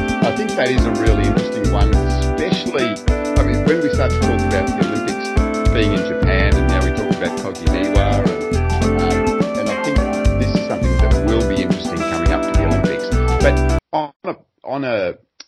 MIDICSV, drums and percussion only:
0, 0, Header, 1, 2, 480
1, 0, Start_track
1, 0, Key_signature, 0, "major"
1, 0, Tempo, 574163
1, 1611, Time_signature, 4, 2, 24, 8
1, 11525, End_track
2, 0, Start_track
2, 0, Title_t, "Drums"
2, 70, Note_on_c, 9, 42, 44
2, 77, Note_on_c, 9, 63, 65
2, 153, Note_off_c, 9, 42, 0
2, 161, Note_off_c, 9, 63, 0
2, 181, Note_on_c, 9, 62, 29
2, 185, Note_on_c, 9, 38, 95
2, 265, Note_off_c, 9, 62, 0
2, 269, Note_off_c, 9, 38, 0
2, 305, Note_on_c, 9, 42, 53
2, 313, Note_on_c, 9, 63, 62
2, 388, Note_off_c, 9, 42, 0
2, 396, Note_off_c, 9, 63, 0
2, 407, Note_on_c, 9, 42, 68
2, 413, Note_on_c, 9, 62, 26
2, 413, Note_on_c, 9, 64, 57
2, 491, Note_off_c, 9, 42, 0
2, 497, Note_off_c, 9, 62, 0
2, 497, Note_off_c, 9, 64, 0
2, 551, Note_on_c, 9, 42, 48
2, 634, Note_off_c, 9, 42, 0
2, 655, Note_on_c, 9, 36, 98
2, 655, Note_on_c, 9, 42, 77
2, 657, Note_on_c, 9, 62, 30
2, 738, Note_off_c, 9, 36, 0
2, 739, Note_off_c, 9, 42, 0
2, 741, Note_off_c, 9, 62, 0
2, 794, Note_on_c, 9, 42, 51
2, 878, Note_off_c, 9, 42, 0
2, 890, Note_on_c, 9, 42, 67
2, 893, Note_on_c, 9, 62, 30
2, 897, Note_on_c, 9, 36, 74
2, 973, Note_off_c, 9, 42, 0
2, 976, Note_off_c, 9, 62, 0
2, 980, Note_off_c, 9, 36, 0
2, 1024, Note_on_c, 9, 63, 73
2, 1035, Note_on_c, 9, 42, 44
2, 1108, Note_off_c, 9, 63, 0
2, 1119, Note_off_c, 9, 42, 0
2, 1141, Note_on_c, 9, 62, 30
2, 1144, Note_on_c, 9, 38, 102
2, 1224, Note_off_c, 9, 62, 0
2, 1228, Note_off_c, 9, 38, 0
2, 1271, Note_on_c, 9, 42, 38
2, 1354, Note_off_c, 9, 42, 0
2, 1371, Note_on_c, 9, 62, 31
2, 1371, Note_on_c, 9, 63, 65
2, 1371, Note_on_c, 9, 64, 60
2, 1374, Note_on_c, 9, 42, 64
2, 1455, Note_off_c, 9, 62, 0
2, 1455, Note_off_c, 9, 63, 0
2, 1455, Note_off_c, 9, 64, 0
2, 1458, Note_off_c, 9, 42, 0
2, 1513, Note_on_c, 9, 42, 45
2, 1515, Note_on_c, 9, 36, 75
2, 1597, Note_off_c, 9, 42, 0
2, 1599, Note_off_c, 9, 36, 0
2, 1613, Note_on_c, 9, 36, 90
2, 1615, Note_on_c, 9, 42, 87
2, 1618, Note_on_c, 9, 62, 30
2, 1618, Note_on_c, 9, 64, 66
2, 1697, Note_off_c, 9, 36, 0
2, 1699, Note_off_c, 9, 42, 0
2, 1702, Note_off_c, 9, 62, 0
2, 1702, Note_off_c, 9, 64, 0
2, 1749, Note_on_c, 9, 63, 41
2, 1755, Note_on_c, 9, 42, 48
2, 1833, Note_off_c, 9, 63, 0
2, 1839, Note_off_c, 9, 42, 0
2, 1857, Note_on_c, 9, 42, 64
2, 1941, Note_off_c, 9, 42, 0
2, 1990, Note_on_c, 9, 42, 44
2, 1992, Note_on_c, 9, 63, 64
2, 2074, Note_off_c, 9, 42, 0
2, 2076, Note_off_c, 9, 63, 0
2, 2106, Note_on_c, 9, 38, 96
2, 2190, Note_off_c, 9, 38, 0
2, 2223, Note_on_c, 9, 63, 65
2, 2225, Note_on_c, 9, 42, 50
2, 2306, Note_off_c, 9, 63, 0
2, 2308, Note_off_c, 9, 42, 0
2, 2330, Note_on_c, 9, 42, 71
2, 2331, Note_on_c, 9, 62, 26
2, 2331, Note_on_c, 9, 64, 57
2, 2413, Note_off_c, 9, 42, 0
2, 2414, Note_off_c, 9, 62, 0
2, 2414, Note_off_c, 9, 64, 0
2, 2476, Note_on_c, 9, 42, 50
2, 2560, Note_off_c, 9, 42, 0
2, 2575, Note_on_c, 9, 36, 107
2, 2577, Note_on_c, 9, 42, 82
2, 2577, Note_on_c, 9, 62, 28
2, 2658, Note_off_c, 9, 36, 0
2, 2660, Note_off_c, 9, 42, 0
2, 2661, Note_off_c, 9, 62, 0
2, 2715, Note_on_c, 9, 42, 49
2, 2799, Note_off_c, 9, 42, 0
2, 2811, Note_on_c, 9, 42, 66
2, 2816, Note_on_c, 9, 36, 77
2, 2894, Note_off_c, 9, 42, 0
2, 2899, Note_off_c, 9, 36, 0
2, 2944, Note_on_c, 9, 63, 73
2, 2956, Note_on_c, 9, 42, 45
2, 3028, Note_off_c, 9, 63, 0
2, 3040, Note_off_c, 9, 42, 0
2, 3052, Note_on_c, 9, 62, 30
2, 3064, Note_on_c, 9, 38, 107
2, 3136, Note_off_c, 9, 62, 0
2, 3148, Note_off_c, 9, 38, 0
2, 3189, Note_on_c, 9, 42, 38
2, 3273, Note_off_c, 9, 42, 0
2, 3286, Note_on_c, 9, 63, 66
2, 3286, Note_on_c, 9, 64, 61
2, 3290, Note_on_c, 9, 42, 58
2, 3370, Note_off_c, 9, 63, 0
2, 3370, Note_off_c, 9, 64, 0
2, 3374, Note_off_c, 9, 42, 0
2, 3427, Note_on_c, 9, 42, 43
2, 3441, Note_on_c, 9, 38, 29
2, 3511, Note_off_c, 9, 42, 0
2, 3524, Note_off_c, 9, 38, 0
2, 3528, Note_on_c, 9, 42, 86
2, 3532, Note_on_c, 9, 64, 65
2, 3611, Note_off_c, 9, 42, 0
2, 3616, Note_off_c, 9, 64, 0
2, 3665, Note_on_c, 9, 63, 38
2, 3668, Note_on_c, 9, 42, 46
2, 3749, Note_off_c, 9, 63, 0
2, 3752, Note_off_c, 9, 42, 0
2, 3768, Note_on_c, 9, 42, 62
2, 3772, Note_on_c, 9, 62, 33
2, 3852, Note_off_c, 9, 42, 0
2, 3855, Note_off_c, 9, 62, 0
2, 3905, Note_on_c, 9, 42, 45
2, 3914, Note_on_c, 9, 63, 70
2, 3989, Note_off_c, 9, 42, 0
2, 3998, Note_off_c, 9, 63, 0
2, 4014, Note_on_c, 9, 62, 30
2, 4022, Note_on_c, 9, 38, 100
2, 4098, Note_off_c, 9, 62, 0
2, 4106, Note_off_c, 9, 38, 0
2, 4140, Note_on_c, 9, 42, 51
2, 4149, Note_on_c, 9, 63, 61
2, 4223, Note_off_c, 9, 42, 0
2, 4233, Note_off_c, 9, 63, 0
2, 4245, Note_on_c, 9, 42, 67
2, 4253, Note_on_c, 9, 62, 27
2, 4253, Note_on_c, 9, 64, 55
2, 4329, Note_off_c, 9, 42, 0
2, 4337, Note_off_c, 9, 62, 0
2, 4337, Note_off_c, 9, 64, 0
2, 4387, Note_on_c, 9, 42, 48
2, 4471, Note_off_c, 9, 42, 0
2, 4490, Note_on_c, 9, 42, 80
2, 4491, Note_on_c, 9, 36, 95
2, 4496, Note_on_c, 9, 62, 30
2, 4573, Note_off_c, 9, 42, 0
2, 4575, Note_off_c, 9, 36, 0
2, 4579, Note_off_c, 9, 62, 0
2, 4631, Note_on_c, 9, 42, 47
2, 4714, Note_off_c, 9, 42, 0
2, 4725, Note_on_c, 9, 42, 61
2, 4728, Note_on_c, 9, 62, 29
2, 4733, Note_on_c, 9, 36, 78
2, 4808, Note_off_c, 9, 42, 0
2, 4811, Note_off_c, 9, 62, 0
2, 4817, Note_off_c, 9, 36, 0
2, 4861, Note_on_c, 9, 63, 69
2, 4867, Note_on_c, 9, 42, 46
2, 4944, Note_off_c, 9, 63, 0
2, 4951, Note_off_c, 9, 42, 0
2, 4970, Note_on_c, 9, 62, 31
2, 4976, Note_on_c, 9, 38, 56
2, 5054, Note_off_c, 9, 62, 0
2, 5060, Note_off_c, 9, 38, 0
2, 5201, Note_on_c, 9, 63, 64
2, 5201, Note_on_c, 9, 64, 66
2, 5209, Note_on_c, 9, 45, 78
2, 5284, Note_off_c, 9, 63, 0
2, 5284, Note_off_c, 9, 64, 0
2, 5292, Note_off_c, 9, 45, 0
2, 5351, Note_on_c, 9, 43, 79
2, 5434, Note_off_c, 9, 43, 0
2, 5449, Note_on_c, 9, 42, 88
2, 5449, Note_on_c, 9, 62, 29
2, 5449, Note_on_c, 9, 64, 67
2, 5450, Note_on_c, 9, 36, 97
2, 5533, Note_off_c, 9, 42, 0
2, 5533, Note_off_c, 9, 62, 0
2, 5533, Note_off_c, 9, 64, 0
2, 5534, Note_off_c, 9, 36, 0
2, 5580, Note_on_c, 9, 63, 41
2, 5590, Note_on_c, 9, 42, 47
2, 5663, Note_off_c, 9, 63, 0
2, 5674, Note_off_c, 9, 42, 0
2, 5694, Note_on_c, 9, 42, 65
2, 5777, Note_off_c, 9, 42, 0
2, 5827, Note_on_c, 9, 42, 45
2, 5831, Note_on_c, 9, 63, 64
2, 5911, Note_off_c, 9, 42, 0
2, 5914, Note_off_c, 9, 63, 0
2, 5929, Note_on_c, 9, 62, 32
2, 5941, Note_on_c, 9, 38, 108
2, 6012, Note_off_c, 9, 62, 0
2, 6025, Note_off_c, 9, 38, 0
2, 6062, Note_on_c, 9, 42, 54
2, 6063, Note_on_c, 9, 63, 62
2, 6145, Note_off_c, 9, 42, 0
2, 6146, Note_off_c, 9, 63, 0
2, 6163, Note_on_c, 9, 42, 68
2, 6164, Note_on_c, 9, 64, 57
2, 6247, Note_off_c, 9, 42, 0
2, 6248, Note_off_c, 9, 64, 0
2, 6312, Note_on_c, 9, 42, 47
2, 6395, Note_off_c, 9, 42, 0
2, 6408, Note_on_c, 9, 62, 31
2, 6409, Note_on_c, 9, 42, 80
2, 6412, Note_on_c, 9, 36, 101
2, 6491, Note_off_c, 9, 62, 0
2, 6492, Note_off_c, 9, 42, 0
2, 6496, Note_off_c, 9, 36, 0
2, 6550, Note_on_c, 9, 42, 50
2, 6634, Note_off_c, 9, 42, 0
2, 6646, Note_on_c, 9, 42, 64
2, 6654, Note_on_c, 9, 36, 75
2, 6729, Note_off_c, 9, 42, 0
2, 6738, Note_off_c, 9, 36, 0
2, 6778, Note_on_c, 9, 63, 70
2, 6792, Note_on_c, 9, 42, 44
2, 6861, Note_off_c, 9, 63, 0
2, 6875, Note_off_c, 9, 42, 0
2, 6887, Note_on_c, 9, 62, 30
2, 6901, Note_on_c, 9, 38, 107
2, 6970, Note_off_c, 9, 62, 0
2, 6984, Note_off_c, 9, 38, 0
2, 7029, Note_on_c, 9, 42, 40
2, 7113, Note_off_c, 9, 42, 0
2, 7119, Note_on_c, 9, 62, 29
2, 7119, Note_on_c, 9, 63, 67
2, 7119, Note_on_c, 9, 64, 65
2, 7132, Note_on_c, 9, 42, 61
2, 7202, Note_off_c, 9, 62, 0
2, 7202, Note_off_c, 9, 63, 0
2, 7202, Note_off_c, 9, 64, 0
2, 7216, Note_off_c, 9, 42, 0
2, 7270, Note_on_c, 9, 42, 47
2, 7284, Note_on_c, 9, 38, 33
2, 7354, Note_off_c, 9, 42, 0
2, 7367, Note_off_c, 9, 38, 0
2, 7371, Note_on_c, 9, 42, 91
2, 7372, Note_on_c, 9, 62, 30
2, 7372, Note_on_c, 9, 64, 64
2, 7454, Note_off_c, 9, 42, 0
2, 7455, Note_off_c, 9, 62, 0
2, 7455, Note_off_c, 9, 64, 0
2, 7508, Note_on_c, 9, 63, 39
2, 7514, Note_on_c, 9, 42, 47
2, 7592, Note_off_c, 9, 63, 0
2, 7598, Note_off_c, 9, 42, 0
2, 7604, Note_on_c, 9, 62, 33
2, 7611, Note_on_c, 9, 42, 66
2, 7687, Note_off_c, 9, 62, 0
2, 7695, Note_off_c, 9, 42, 0
2, 7747, Note_on_c, 9, 42, 46
2, 7748, Note_on_c, 9, 63, 69
2, 7831, Note_off_c, 9, 42, 0
2, 7832, Note_off_c, 9, 63, 0
2, 7847, Note_on_c, 9, 62, 31
2, 7862, Note_on_c, 9, 38, 103
2, 7930, Note_off_c, 9, 62, 0
2, 7945, Note_off_c, 9, 38, 0
2, 7981, Note_on_c, 9, 42, 53
2, 7984, Note_on_c, 9, 63, 65
2, 8065, Note_off_c, 9, 42, 0
2, 8067, Note_off_c, 9, 63, 0
2, 8076, Note_on_c, 9, 62, 27
2, 8076, Note_on_c, 9, 64, 58
2, 8079, Note_on_c, 9, 42, 69
2, 8160, Note_off_c, 9, 62, 0
2, 8160, Note_off_c, 9, 64, 0
2, 8163, Note_off_c, 9, 42, 0
2, 8226, Note_on_c, 9, 42, 50
2, 8310, Note_off_c, 9, 42, 0
2, 8322, Note_on_c, 9, 62, 32
2, 8328, Note_on_c, 9, 42, 81
2, 8330, Note_on_c, 9, 36, 102
2, 8405, Note_off_c, 9, 62, 0
2, 8411, Note_off_c, 9, 42, 0
2, 8414, Note_off_c, 9, 36, 0
2, 8470, Note_on_c, 9, 42, 48
2, 8553, Note_off_c, 9, 42, 0
2, 8561, Note_on_c, 9, 62, 31
2, 8566, Note_on_c, 9, 42, 66
2, 8574, Note_on_c, 9, 36, 73
2, 8645, Note_off_c, 9, 62, 0
2, 8650, Note_off_c, 9, 42, 0
2, 8657, Note_off_c, 9, 36, 0
2, 8696, Note_on_c, 9, 63, 73
2, 8710, Note_on_c, 9, 42, 45
2, 8779, Note_off_c, 9, 63, 0
2, 8794, Note_off_c, 9, 42, 0
2, 8818, Note_on_c, 9, 38, 113
2, 8902, Note_off_c, 9, 38, 0
2, 8944, Note_on_c, 9, 42, 39
2, 9028, Note_off_c, 9, 42, 0
2, 9042, Note_on_c, 9, 62, 29
2, 9042, Note_on_c, 9, 63, 64
2, 9042, Note_on_c, 9, 64, 63
2, 9051, Note_on_c, 9, 46, 43
2, 9126, Note_off_c, 9, 62, 0
2, 9126, Note_off_c, 9, 63, 0
2, 9126, Note_off_c, 9, 64, 0
2, 9135, Note_off_c, 9, 46, 0
2, 9190, Note_on_c, 9, 42, 47
2, 9192, Note_on_c, 9, 36, 74
2, 9273, Note_off_c, 9, 42, 0
2, 9275, Note_off_c, 9, 36, 0
2, 9290, Note_on_c, 9, 36, 92
2, 9292, Note_on_c, 9, 62, 30
2, 9292, Note_on_c, 9, 64, 65
2, 9293, Note_on_c, 9, 42, 88
2, 9373, Note_off_c, 9, 36, 0
2, 9376, Note_off_c, 9, 42, 0
2, 9376, Note_off_c, 9, 62, 0
2, 9376, Note_off_c, 9, 64, 0
2, 9427, Note_on_c, 9, 63, 37
2, 9430, Note_on_c, 9, 42, 47
2, 9511, Note_off_c, 9, 63, 0
2, 9513, Note_off_c, 9, 42, 0
2, 9533, Note_on_c, 9, 42, 66
2, 9533, Note_on_c, 9, 62, 33
2, 9616, Note_off_c, 9, 62, 0
2, 9617, Note_off_c, 9, 42, 0
2, 9668, Note_on_c, 9, 42, 45
2, 9676, Note_on_c, 9, 63, 67
2, 9752, Note_off_c, 9, 42, 0
2, 9760, Note_off_c, 9, 63, 0
2, 9775, Note_on_c, 9, 62, 30
2, 9784, Note_on_c, 9, 38, 98
2, 9858, Note_off_c, 9, 62, 0
2, 9867, Note_off_c, 9, 38, 0
2, 9902, Note_on_c, 9, 42, 52
2, 9905, Note_on_c, 9, 63, 65
2, 9986, Note_off_c, 9, 42, 0
2, 9989, Note_off_c, 9, 63, 0
2, 10004, Note_on_c, 9, 46, 50
2, 10006, Note_on_c, 9, 62, 28
2, 10006, Note_on_c, 9, 64, 60
2, 10087, Note_off_c, 9, 46, 0
2, 10090, Note_off_c, 9, 62, 0
2, 10090, Note_off_c, 9, 64, 0
2, 10150, Note_on_c, 9, 42, 51
2, 10234, Note_off_c, 9, 42, 0
2, 10249, Note_on_c, 9, 42, 80
2, 10250, Note_on_c, 9, 36, 102
2, 10252, Note_on_c, 9, 62, 28
2, 10332, Note_off_c, 9, 42, 0
2, 10333, Note_off_c, 9, 36, 0
2, 10336, Note_off_c, 9, 62, 0
2, 10390, Note_on_c, 9, 42, 50
2, 10473, Note_off_c, 9, 42, 0
2, 10483, Note_on_c, 9, 42, 69
2, 10492, Note_on_c, 9, 36, 77
2, 10493, Note_on_c, 9, 62, 30
2, 10566, Note_off_c, 9, 42, 0
2, 10576, Note_off_c, 9, 36, 0
2, 10577, Note_off_c, 9, 62, 0
2, 10623, Note_on_c, 9, 63, 72
2, 10627, Note_on_c, 9, 42, 46
2, 10707, Note_off_c, 9, 63, 0
2, 10711, Note_off_c, 9, 42, 0
2, 10730, Note_on_c, 9, 62, 32
2, 10734, Note_on_c, 9, 38, 109
2, 10814, Note_off_c, 9, 62, 0
2, 10817, Note_off_c, 9, 38, 0
2, 10862, Note_on_c, 9, 42, 40
2, 10946, Note_off_c, 9, 42, 0
2, 10965, Note_on_c, 9, 42, 58
2, 10967, Note_on_c, 9, 62, 30
2, 10967, Note_on_c, 9, 63, 69
2, 10967, Note_on_c, 9, 64, 64
2, 11049, Note_off_c, 9, 42, 0
2, 11050, Note_off_c, 9, 62, 0
2, 11050, Note_off_c, 9, 63, 0
2, 11050, Note_off_c, 9, 64, 0
2, 11102, Note_on_c, 9, 42, 47
2, 11115, Note_on_c, 9, 38, 33
2, 11186, Note_off_c, 9, 42, 0
2, 11199, Note_off_c, 9, 38, 0
2, 11206, Note_on_c, 9, 42, 86
2, 11212, Note_on_c, 9, 62, 29
2, 11212, Note_on_c, 9, 64, 67
2, 11290, Note_off_c, 9, 42, 0
2, 11296, Note_off_c, 9, 62, 0
2, 11296, Note_off_c, 9, 64, 0
2, 11342, Note_on_c, 9, 42, 47
2, 11348, Note_on_c, 9, 63, 39
2, 11426, Note_off_c, 9, 42, 0
2, 11431, Note_off_c, 9, 63, 0
2, 11446, Note_on_c, 9, 62, 32
2, 11447, Note_on_c, 9, 42, 64
2, 11525, Note_off_c, 9, 42, 0
2, 11525, Note_off_c, 9, 62, 0
2, 11525, End_track
0, 0, End_of_file